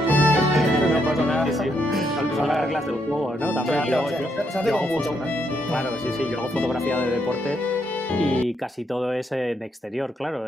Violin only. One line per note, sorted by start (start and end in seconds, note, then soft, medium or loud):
0.08 0.37 A5 medium
0.35 0.62 F#5 medium
0.62 1.03 E5 medium
1.03 1.09 D5 medium
1.17 1.45 C#5 medium
1.45 1.53 B4 medium
1.73 2.33 D5 medium
2.31 3.14 C#5 soft
3.40 3.65 A5 medium
3.66 3.94 F5 medium
3.93 4.22 E5 soft
4.20 4.49 C5 medium
4.47 4.75 F5 medium
4.73 4.98 E5 medium
4.99 5.07 D5 medium
5.25 5.50 E5 medium
5.50 6.53 D5 medium
6.55 6.63 E5 medium
6.81 7.07 C5 medium
7.06 7.33 B4 medium
7.32 7.57 A4 medium
7.58 7.83 B4 medium
7.84 8.11 A4 medium
8.09 8.37 G#4 medium
8.35 8.43 A4 medium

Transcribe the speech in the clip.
no pasa nada. Sí, sí. Son, las reglas del juego, ¿no? También yo, se, hace con gusto. ¿eh? Claro, sí, sí. Yo hago fotografía de deporte y casi todo es en exterior, claro.